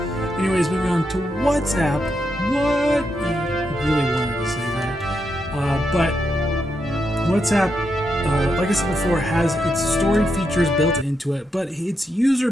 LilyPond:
<<
  \new Staff \with { instrumentName = "Pipe organ" } { \time 3/4 \key d \minor \tempo 4 = 98 << { a'2 c''8 bes'8 | c''2 d''8 c''8 | f''4 d''4 e''4 | d''2 e''4 |
f''8 d''16 e''16 f''8 g''16 f''16 e''8 d''16 c''16 | cis''8 e''8 d''8 cis''16 e''16 d''4 | } \\ { c'8 d'16 e'16 fis'8 g'16 fis'16 e'8 d'16 c'16 | e'8 c'8 d'8 e'8 f'4 | a'4 f'8 g'4. | a'4 g'16 f'16 e'16 d'16 cis'8 e'16 f'16 |
a'2 g'4 | e'2 d'4 | } >> }
  \new Staff \with { instrumentName = "Pipe organ" } { \clef bass \time 3/4 \key d \minor <a,, a,>8 <fis,, fis,>8 <bes,, bes,>8 <a,, a,>8 <g,, g,>4 | <e,, e,>8 <g,, g,>16 <a,, a,>16 <bes,, bes,>8 <c, c>16 <bes,, bes,>16 <a,, a,>8 <g,, g,>16 <f,, f,>16 | <d,, d,>8 <f,, f,>16 <g,, g,>16 <a,, a,>8 <bes,, bes,>16 <a,, a,>16 <g,, g,>8 <f,, f,>16 <e,, e,>16 | <d,, d,>2 <a,, a,>4 |
<f,, f,>16 <bes,, bes,>16 <a,, a,>16 <g,, g,>16 <f,, f,>4 <g,, g,>4 | <a,, a,>8 <g,, g,>16 <e,, e,>4~ <e,, e,>16 <f,, f,>8 <g,, g,>16 <a,, a,>16 | }
>>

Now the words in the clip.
Anyways, moving on to WhatsApp. What I really wanted to say that, uh, but WhatsApp uh, like I said before, has its story features built into it, but its user